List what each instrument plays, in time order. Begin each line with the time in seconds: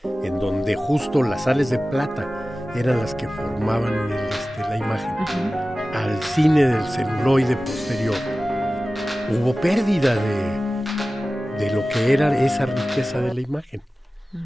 0.04 ambient pad G#2 D#3 C4 G4, grand piano G3 C4 D#4 G4, horn section G#3 G#4, shakuhachi C5 C#5
0.28 horn section G3 G4, shakuhachi D#5
0.76 horn section G3 G4, shakuhachi F#5
0.80 shakuhachi F5
0.99 grand piano G#3 C4 D#4 F4, horn section G#3 G#4, shakuhachi G5
1.24 shakuhachi G#5
1.35 horn section C4 C5
1.47 grand piano G#3 C4 D#4 G4, shakuhachi F5
1.71 grand piano G#3 C4 D#4 A#4, shakuhachi D#5
1.95 ambient pad C#2 C#3 G#3 F4, grand piano G#3 C#4 F4 G#4, horn section G#3 G#4, shakuhachi C#5
2.18 horn section F3 F4, shakuhachi C5
2.42 shakuhachi C5
2.60 shakuhachi C#5
2.66 horn section F3 F4
2.90 grand piano G#3 C#4 F4 G#4, horn section G#3 G#4
3.26 horn section G#3 G#4
3.37 grand piano G#3 C#4 F4 G#4
3.61 ambient pad G#2 D#3 C4 G4, grand piano G#3 C4 D#4 G4
3.85 horn section G#3 G#4, shakuhachi C5
4.09 horn section G3 G4, shakuhachi D#5
4.33 clap
4.57 horn section G3 G4, shakuhachi F5
4.80 grand piano G#3 C4 D#4 A#4, horn section G#3 G#4, shakuhachi G5
5.04 shakuhachi G#5
5.16 horn section C4 C5
5.28 grand piano G#3 C4 D#4 G4, shakuhachi F5, clap
5.52 ambient pad F#2 C#3 A#3 C#4, grand piano F#3 A#3 C#4 F#4, shakuhachi F#5
5.76 horn section G#3 G#4, shakuhachi D#5
6.00 horn section F#3 F#4, shakuhachi F5
6.23 shakuhachi F#5, clap
6.47 horn section F#3 F#4
6.71 grand piano F3 F#3 A#3 C#4, horn section G#3 G#4
7.07 horn section G#3 G#4
7.18 grand piano F#3 A#3 C#4 F#4
7.42 grand piano F#3 A#3 C#4 G#4, shakuhachi C#5
7.66 ambient pad G#2 G#3 C4 G4, grand piano G#3 C4 D#4 G4, shakuhachi D5, crash
7.81 shakuhachi D#5
8.14 clap
8.25 grand piano G#3 C4 D#4 G4
8.38 shakuhachi F5
8.49 grand piano G#3 C4 D#4 G4
8.61 grand piano G#3 C4 D#4 G4
8.86 shakuhachi D#5
8.97 clap
9.09 clap
9.33 shakuhachi C#5
9.56 ambient pad C#3 F4 C#5, grand piano G#3 C#4 F4 G#4
10.04 clap
10.16 grand piano G#3 C#4 F4 G#4
10.87 clap
10.99 grand piano G#3 C#4 F4 G#4, clap
11.11 grand piano G#3 C#4 F4 G#4
11.23 ambient pad G#2 G4 C5, grand piano G#3 C4 D#4 G4, shakuhachi C#5
11.47 shakuhachi D#5
11.95 clap
12.06 grand piano G#3 C4 D#4 G4
12.19 shakuhachi F5
12.30 grand piano G#3 C4 D#4 G4
12.42 grand piano G#3 C4 D#4 G4
12.66 shakuhachi D#5
12.78 clap
12.90 clap
13.14 grand piano F#3 A#3 C#4 F#4, shakuhachi C5
13.25 shakuhachi C#5